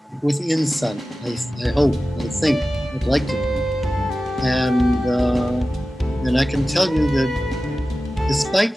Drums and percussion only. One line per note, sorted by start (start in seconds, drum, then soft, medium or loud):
0.56 snare medium
0.71 snare medium
0.84 snare medium
0.98 snare medium
1.11 snare medium
1.26 snare medium
1.37 mid tom medium
1.53 mid tom medium
1.65 kick loud
1.65 ride medium
1.93 hi-hat pedal medium
1.93 ride medium
2.20 snare loud
2.20 ride medium
2.47 snare soft
2.47 hi-hat pedal medium
2.47 ride medium
2.62 kick medium
2.62 snare soft
2.74 ride medium
3.01 kick medium
3.01 snare soft
3.01 hi-hat pedal medium
3.01 ride medium
3.16 snare loud
3.16 ride medium
3.29 ride medium
3.44 kick medium
3.56 hi-hat pedal medium
3.56 ride medium
3.72 ride medium
3.83 kick loud
3.83 ride medium
4.11 hi-hat pedal medium
4.11 ride medium
4.26 snare soft
4.26 ride medium
4.38 snare loud
4.38 ride medium
4.66 snare soft
4.66 hi-hat pedal medium
4.66 ride medium
4.80 kick medium
4.80 ride medium
4.93 ride medium
5.19 kick medium
5.19 hi-hat pedal medium
5.19 ride medium
5.35 snare loud
5.35 ride medium
5.48 ride medium
5.61 kick medium
5.74 hi-hat pedal medium
5.74 ride medium
6.00 kick loud
6.00 ride medium
6.28 hi-hat pedal medium
6.28 ride medium
6.43 snare soft
6.55 snare loud
6.55 ride medium
6.82 snare soft
6.82 hi-hat pedal medium
6.82 ride medium
6.96 kick medium
7.09 ride medium
7.36 kick medium
7.36 hi-hat pedal medium
7.36 ride medium
7.51 snare loud
7.51 ride medium
7.64 ride medium
7.78 kick medium
7.90 hi-hat pedal medium
7.90 ride medium
8.05 ride medium
8.17 kick loud
8.17 ride medium
8.44 hi-hat pedal medium
8.44 ride medium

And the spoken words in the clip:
with insight, I, I hope, I think, I'd like to think. And, uh, and I can tell you that despite